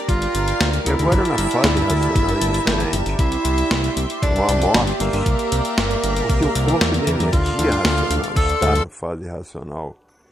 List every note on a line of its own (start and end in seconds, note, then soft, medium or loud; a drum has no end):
0.00 7.29 G4 medium
0.00 3.15 A#4 medium
0.00 3.15 D5 medium
0.00 1.10 A#5 medium
0.09 0.27 G1 medium
0.09 0.76 F4 loud
0.09 0.76 F5 loud
0.09 kick loud
0.09 closed hi-hat medium
0.22 closed hi-hat soft
0.35 0.53 G1 medium
0.35 closed hi-hat medium
0.48 closed hi-hat soft
0.61 0.79 D2 medium
0.61 snare loud
0.61 closed hi-hat medium
0.73 closed hi-hat soft
0.86 0.96 D2 medium
0.86 3.09 E4 loud
0.86 3.09 E5 loud
0.86 closed hi-hat loud
0.99 1.08 D2 medium
0.99 closed hi-hat soft
1.12 1.21 G1 medium
1.12 3.17 A5 medium
1.12 kick loud
1.12 closed hi-hat medium
1.25 closed hi-hat soft
1.38 1.47 G1 medium
1.38 closed hi-hat medium
1.51 closed hi-hat soft
1.64 1.82 D2 loud
1.64 snare loud
1.64 closed hi-hat medium
1.77 closed hi-hat soft
1.90 2.08 D2 medium
1.90 closed hi-hat medium
2.03 closed hi-hat soft
2.15 2.34 G1 medium
2.15 kick loud
2.15 closed hi-hat medium
2.29 closed hi-hat soft
2.42 2.60 G1 loud
2.42 closed hi-hat loud
2.54 closed hi-hat soft
2.67 2.86 G1 medium
2.67 snare loud
2.67 closed hi-hat medium
2.80 closed hi-hat soft
2.93 3.02 G1 loud
2.93 closed hi-hat loud
3.06 3.15 G1 medium
3.06 closed hi-hat soft
3.19 3.37 C2 loud
3.19 4.12 E4 loud
3.19 8.85 D5 medium
3.19 4.12 E5 loud
3.19 7.29 E5 medium
3.19 5.24 C6 medium
3.19 kick loud
3.19 closed hi-hat medium
3.32 closed hi-hat soft
3.45 3.63 C2 loud
3.45 closed hi-hat medium
3.58 closed hi-hat soft
3.71 3.89 C2 loud
3.71 snare loud
3.71 closed hi-hat medium
3.84 closed hi-hat soft
3.97 4.06 C2 medium
3.97 closed hi-hat medium
4.10 closed hi-hat soft
4.22 4.41 C2 medium
4.22 4.90 D4 loud
4.22 4.90 D5 medium
4.22 kick loud
4.22 closed hi-hat medium
4.36 closed hi-hat soft
4.48 4.67 C2 medium
4.48 closed hi-hat loud
4.62 closed hi-hat soft
4.74 4.93 G1 medium
4.74 snare loud
4.74 closed hi-hat medium
4.87 closed hi-hat soft
5.00 5.09 G1 medium
5.00 7.23 A#3 loud
5.00 7.22 A#4 loud
5.00 closed hi-hat loud
5.13 5.22 G1 medium
5.13 closed hi-hat soft
5.26 5.35 C2 medium
5.26 7.31 A#5 medium
5.26 kick loud
5.26 closed hi-hat medium
5.39 closed hi-hat soft
5.52 5.61 C2 medium
5.52 closed hi-hat medium
5.65 closed hi-hat soft
5.78 5.96 G1 loud
5.78 snare loud
5.78 closed hi-hat medium
5.91 closed hi-hat soft
6.03 6.22 G1 medium
6.03 closed hi-hat medium
6.16 closed hi-hat soft
6.29 6.48 C2 medium
6.29 kick loud
6.29 closed hi-hat medium
6.42 closed hi-hat soft
6.55 6.74 C2 medium
6.55 closed hi-hat loud
6.68 closed hi-hat soft
6.81 6.99 E2 medium
6.81 snare loud
6.81 closed hi-hat medium
6.94 closed hi-hat soft
7.07 7.16 E2 loud
7.07 closed hi-hat medium
7.20 7.29 E2 medium
7.20 closed hi-hat soft
7.33 7.51 D2 loud
7.33 8.26 F4 loud
7.33 8.85 A4 medium
7.33 8.85 F5 medium
7.33 8.26 F5 loud
7.33 8.85 C6 medium
7.33 kick loud
7.33 closed hi-hat medium
7.46 closed hi-hat soft
7.59 7.77 D2 loud
7.59 closed hi-hat medium
7.72 closed hi-hat soft
7.85 8.03 D2 loud
7.85 snare loud
7.85 closed hi-hat medium
7.98 closed hi-hat soft
8.10 8.20 D2 medium
8.10 closed hi-hat medium
8.24 closed hi-hat soft
8.36 8.55 D2 medium
8.36 8.85 A4 loud
8.36 8.85 A5 loud
8.36 kick loud
8.36 closed hi-hat medium
8.49 closed hi-hat soft
8.62 8.81 D2 medium
8.62 closed hi-hat medium
8.75 closed hi-hat soft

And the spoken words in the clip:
E agora na fase racional é diferente. Não há mortes, Porque o corpo de energia racional está na fase racional